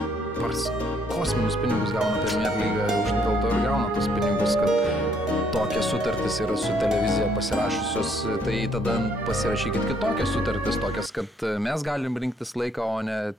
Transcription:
0.00 0.19 D#2 medium
0.00 1.07 G4 medium
0.00 0.69 A#4 medium
0.34 1.08 A#1 medium
0.34 0.58 D#3 medium
0.34 0.58 A#3 medium
0.34 0.58 C#4 medium
0.34 0.58 G4 medium
0.34 0.59 A#4 medium
0.65 1.11 D#5 medium
0.80 0.92 D#3 medium
0.80 0.92 A#3 medium
0.80 0.93 C#4 medium
0.80 0.93 G4 medium
0.80 0.93 A#4 medium
1.09 1.24 C#4 soft
1.09 1.25 G4 soft
1.09 1.25 A#4 medium
1.09 1.26 A#4 medium
1.24 1.61 G#1 medium
1.24 1.47 D#3 medium
1.24 1.47 F#3 medium
1.24 1.47 B3 medium
1.24 1.48 D#4 medium
1.24 1.48 G#4 medium
1.24 1.72 G#4 medium
1.24 1.68 B4 medium
1.69 2.08 E1 medium
1.69 1.82 D#3 medium
1.69 1.82 F#3 medium
1.69 1.82 B3 medium
1.69 1.82 D#4 medium
1.69 1.82 G#4 medium
1.69 3.08 A#4 loud
2.01 2.44 D#5 medium
2.14 2.53 F#1 medium
2.14 2.37 D#3 medium
2.14 2.37 F#3 medium
2.14 2.37 B3 medium
2.14 2.37 D#4 medium
2.14 2.37 G#4 medium
2.45 2.86 F#5 loud
2.58 2.98 G#1 medium
2.58 2.71 D#3 medium
2.58 2.71 F#3 medium
2.58 2.71 B3 medium
2.58 2.71 D#4 medium
2.58 2.71 G#4 medium
2.88 3.05 B3 medium
2.88 3.04 D#4 soft
2.88 3.03 G#4 medium
2.88 4.19 F5 loud
3.04 3.76 A#1 medium
3.04 3.27 F3 medium
3.04 3.27 G#3 medium
3.04 3.27 D4 medium
3.04 3.27 F4 medium
3.04 4.88 G#4 medium
3.04 3.27 A#4 medium
3.50 3.61 F3 medium
3.50 3.62 G#3 medium
3.50 3.62 D4 medium
3.50 3.62 F4 medium
3.50 3.62 A#4 medium
3.94 4.66 F1 medium
3.94 4.16 F3 medium
3.94 4.17 G#3 medium
3.94 4.17 D4 medium
3.94 4.17 F4 medium
3.94 4.17 A#4 medium
4.22 4.68 D5 medium
4.39 4.50 F3 medium
4.39 4.51 G#3 medium
4.39 4.51 D4 loud
4.39 4.51 F4 medium
4.39 4.51 A#4 medium
4.67 4.84 F4 medium
4.67 5.09 A#4 medium
4.67 4.83 A#4 medium
4.71 4.84 D4 soft
4.84 5.55 D#2 medium
4.84 5.06 D#3 medium
4.84 5.06 F#3 medium
4.84 5.06 C#4 medium
4.84 5.06 D#4 medium
4.84 6.58 F#4 medium
4.84 5.06 A#4 medium
5.13 5.27 C#5 medium
5.27 5.40 D#3 medium
5.27 5.40 F#3 medium
5.27 5.40 C#4 medium
5.27 5.40 D#4 medium
5.27 5.40 A#4 medium
5.27 5.54 D#5 medium
5.56 5.70 D#5 medium
5.70 6.44 A#1 medium
5.70 5.95 D#3 medium
5.70 5.98 C#5 loud
5.74 5.96 F#3 medium
5.74 5.96 C#4 medium
5.74 5.96 D#4 medium
5.74 5.96 A#4 medium
6.00 6.42 D#5 medium
6.17 6.29 D#3 medium
6.17 6.29 F#3 medium
6.17 6.29 C#4 medium
6.17 6.29 D#4 medium
6.17 6.30 A#4 loud
6.47 6.62 C#4 soft
6.47 6.62 D#4 medium
6.47 6.61 A#4 medium
6.61 7.33 A#1 medium
6.61 6.84 E3 medium
6.61 6.84 G#3 medium
6.61 6.85 C#4 medium
6.61 7.53 E4 medium
6.61 6.85 G#4 medium
6.61 6.85 A#4 medium
6.61 6.89 E5 medium
6.91 7.32 F#5 loud
7.07 7.18 E3 medium
7.07 7.19 G#3 medium
7.07 7.19 C#4 medium
7.07 7.19 G#4 medium
7.07 7.19 A#4 medium
7.51 8.22 D#2 medium
7.51 7.73 D#3 medium
7.51 7.74 A#3 medium
7.51 7.74 C#4 medium
7.51 7.93 D#4 medium
7.51 7.74 G4 medium
7.51 7.74 A#4 medium
7.51 7.93 G5 loud
7.95 8.07 D#3 medium
7.95 8.07 A#3 medium
7.95 8.08 C#4 medium
7.95 8.08 G4 medium
7.95 8.38 G4 medium
7.95 8.08 A#4 medium
8.24 8.41 C#4 soft
8.24 8.40 G4 soft
8.24 8.39 A#4 medium
8.40 9.12 C2 medium
8.40 8.62 C3 medium
8.40 8.63 G3 medium
8.40 8.63 A#3 medium
8.40 8.63 D#4 medium
8.40 8.63 G4 medium
8.85 8.97 C3 medium
8.85 8.97 G3 medium
8.85 8.97 A#3 medium
8.85 8.97 D#4 medium
8.85 8.97 G4 medium
8.85 9.14 F5 medium
9.15 9.30 D5 medium
9.29 10.01 G1 medium
9.29 9.52 C3 medium
9.29 9.52 G3 medium
9.29 9.52 A#3 medium
9.29 9.53 D#4 medium
9.29 9.53 G4 medium
9.29 9.58 D#5 medium
9.58 9.73 G4 medium
9.74 9.86 C3 medium
9.74 9.86 G3 medium
9.74 9.86 A#3 medium
9.74 9.86 D#4 medium
9.74 9.86 G4 medium
9.74 10.03 A#4 medium
10.04 10.19 A#3 soft
10.04 10.19 D#4 soft
10.04 10.19 G4 medium
10.04 10.19 D5 medium
10.19 10.91 F#1 medium
10.19 10.42 C#3 medium
10.19 10.42 E3 medium
10.19 10.42 A#3 medium
10.19 10.42 C#4 medium
10.19 10.42 F#4 medium
10.19 10.89 C#5 medium
10.65 10.76 C#3 medium
10.65 10.76 E3 medium
10.65 10.77 A#3 medium
10.65 10.77 C#4 medium
10.65 10.77 F#4 medium
10.92 11.06 A#4 medium

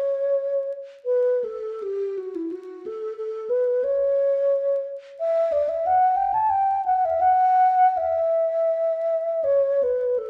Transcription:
0.00 0.72 C#5 medium
1.05 1.46 B4 medium
1.44 1.84 A4 soft
1.82 2.19 G4 soft
2.18 2.37 F#4 soft
2.35 2.54 E4 soft
2.52 2.88 F#4 soft
2.86 3.16 A4 medium
3.17 3.51 A4 medium
3.49 3.85 B4 soft
3.84 4.87 C#5 medium
5.20 5.54 E5 medium
5.52 5.70 D5 medium
5.69 5.88 E5 medium
5.86 6.18 F#5 medium
6.16 6.35 G5 medium
6.34 6.52 A5 medium
6.50 6.85 G5 medium
6.86 7.06 F#5 medium
7.05 7.22 E5 medium
7.21 7.99 F#5 medium
7.97 9.46 E5 medium
9.44 9.85 C#5 medium
9.83 10.20 B4 medium
10.18 10.30 A4 medium

